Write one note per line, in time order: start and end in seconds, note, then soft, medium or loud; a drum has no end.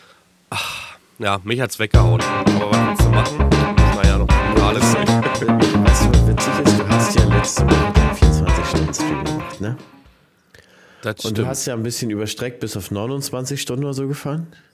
1.94 2.16 A#1 loud
1.94 kick loud
1.94 closed hi-hat medium
2.19 2.38 G#3 medium
2.19 2.39 D4 medium
2.19 2.39 G4 medium
2.19 2.39 C5 loud
2.19 closed hi-hat medium
2.35 2.40 G#2 soft
2.46 2.59 G#2 medium
2.46 muted overdriven electric guitar stroke soft
2.46 snare medium
2.46 closed hi-hat medium
2.61 muted overdriven electric guitar stroke soft
2.72 2.85 A#2 loud
2.72 2.91 G#3 medium
2.72 2.88 D4 medium
2.72 2.88 G4 medium
2.72 2.87 C5 medium
2.72 closed hi-hat medium
2.88 muted overdriven electric guitar stroke soft
2.99 3.21 A#1 loud
2.99 muted overdriven electric guitar stroke soft
2.99 kick medium
2.99 closed hi-hat medium
3.13 3.24 G#3 medium
3.13 3.24 D4 medium
3.13 3.25 G4 medium
3.13 3.25 C5 medium
3.25 muted overdriven electric guitar stroke soft
3.25 closed hi-hat medium
3.39 3.49 C#2 medium
3.39 muted overdriven electric guitar stroke soft
3.51 3.63 D2 medium
3.51 3.70 G#3 medium
3.51 3.66 D4 medium
3.51 3.66 G4 medium
3.51 3.65 C5 medium
3.51 snare medium
3.51 closed hi-hat medium
3.66 muted overdriven electric guitar stroke soft
3.77 3.90 A1 medium
3.77 3.92 G#3 medium
3.77 3.92 D4 medium
3.77 3.91 G4 medium
3.77 3.91 C5 medium
3.77 kick medium
3.77 closed hi-hat medium
3.92 muted overdriven electric guitar stroke soft
3.92 closed hi-hat medium
4.04 4.26 A#1 medium
4.04 kick loud
4.04 closed hi-hat loud
4.29 4.50 G#3 medium
4.29 4.50 D4 medium
4.29 4.51 G4 loud
4.29 4.51 C5 medium
4.29 kick medium
4.29 closed hi-hat medium
4.45 4.50 A#1 soft
4.56 4.68 A#1 medium
4.56 muted overdriven electric guitar stroke soft
4.56 snare loud
4.56 closed hi-hat medium
4.70 muted overdriven electric guitar stroke soft
4.81 4.94 A#2 loud
4.81 5.02 G#3 medium
4.81 4.96 D4 medium
4.81 4.95 G4 medium
4.81 4.95 C5 medium
4.81 closed hi-hat medium
4.96 muted overdriven electric guitar stroke soft
5.07 5.20 A#2 loud
5.07 muted overdriven electric guitar stroke soft
5.07 closed hi-hat medium
5.23 5.33 G#3 medium
5.23 5.33 D4 medium
5.23 5.33 G4 medium
5.23 5.34 C5 medium
5.34 5.40 A#2 soft
5.34 muted overdriven electric guitar stroke soft
5.34 closed hi-hat medium
5.48 5.58 A#2 medium
5.48 muted overdriven electric guitar stroke soft
5.60 5.66 G#2 soft
5.60 muted overdriven electric guitar stroke soft
5.60 snare medium
5.60 closed hi-hat medium
5.74 5.84 G#2 medium
5.74 muted overdriven electric guitar stroke soft
5.86 6.04 G#3 medium
5.86 6.01 D4 medium
5.86 6.00 G4 medium
5.86 5.99 C5 medium
5.86 kick loud
5.86 closed hi-hat medium
6.01 6.10 A1 medium
6.01 muted overdriven electric guitar stroke soft
6.01 closed hi-hat soft
6.14 6.35 A#1 medium
6.14 kick loud
6.14 closed hi-hat medium
6.38 6.56 G#3 medium
6.38 6.57 D4 medium
6.38 6.57 G4 medium
6.38 6.57 C5 medium
6.38 closed hi-hat medium
6.53 6.58 G#2 soft
6.65 6.77 G#2 loud
6.65 muted overdriven electric guitar stroke soft
6.65 snare loud
6.65 closed hi-hat medium
6.80 muted overdriven electric guitar stroke soft
6.90 7.03 A#2 loud
6.90 7.09 G#3 medium
6.90 7.06 D4 medium
6.90 7.05 G4 medium
6.90 7.05 C5 medium
6.90 closed hi-hat medium
7.06 muted overdriven electric guitar stroke soft
7.17 7.39 A#1 loud
7.17 muted overdriven electric guitar stroke soft
7.17 kick medium
7.17 closed hi-hat loud
7.31 7.42 G#3 medium
7.31 7.42 D4 medium
7.31 7.42 G4 medium
7.31 7.43 C5 medium
7.43 muted overdriven electric guitar stroke soft
7.43 closed hi-hat medium
7.57 7.68 C#2 medium
7.57 muted overdriven electric guitar stroke soft
7.68 7.82 D2 medium
7.68 7.87 G#3 medium
7.68 7.83 D4 medium
7.68 7.83 G4 medium
7.68 7.82 C5 medium
7.68 snare loud
7.68 closed hi-hat medium
7.83 muted overdriven electric guitar stroke soft
7.95 8.08 D2 medium
7.95 8.10 G#3 medium
7.95 8.10 D4 medium
7.95 8.09 G4 medium
7.95 8.09 C5 medium
7.95 kick medium
7.95 closed hi-hat medium
8.10 muted overdriven electric guitar stroke soft
8.22 8.44 D#2 medium
8.22 kick loud
8.22 closed hi-hat loud
8.47 8.68 G3 medium
8.47 8.69 C#4 medium
8.47 8.69 F4 medium
8.47 8.69 C5 loud
8.47 kick medium
8.47 closed hi-hat medium
8.62 8.67 D#2 soft
8.73 8.86 D#2 medium
8.73 muted overdriven electric guitar stroke soft
8.73 snare loud
8.73 closed hi-hat medium
8.88 muted overdriven electric guitar stroke soft
8.99 9.12 D#3 loud
8.99 9.20 G3 medium
8.99 9.13 C#4 medium
8.99 9.12 F4 medium
8.99 9.12 C5 medium
8.99 closed hi-hat medium
9.13 muted overdriven electric guitar stroke soft
9.25 9.38 D#3 loud
9.25 muted overdriven electric guitar stroke soft
9.25 closed hi-hat loud
9.40 9.50 G3 medium
9.40 9.50 C#4 medium
9.40 9.51 F4 medium
9.40 9.51 C5 medium
9.51 9.58 D#3 soft
9.51 muted overdriven electric guitar stroke soft
9.51 closed hi-hat medium
9.66 9.77 D#3 medium
9.66 muted overdriven electric guitar stroke soft
9.78 9.85 C#3 soft
9.78 9.96 G3 medium
9.78 9.93 C#4 medium
9.78 9.92 F4 medium
9.78 9.91 C5 medium
9.78 snare medium
9.78 closed hi-hat medium
9.92 10.03 C#3 medium
9.92 muted overdriven electric guitar stroke soft
10.04 10.19 G3 medium
10.04 10.19 C#4 medium
10.04 10.19 F4 medium
10.04 10.18 C5 medium
10.04 kick medium
10.04 closed hi-hat medium
10.19 10.29 D2 medium
10.19 muted overdriven electric guitar stroke soft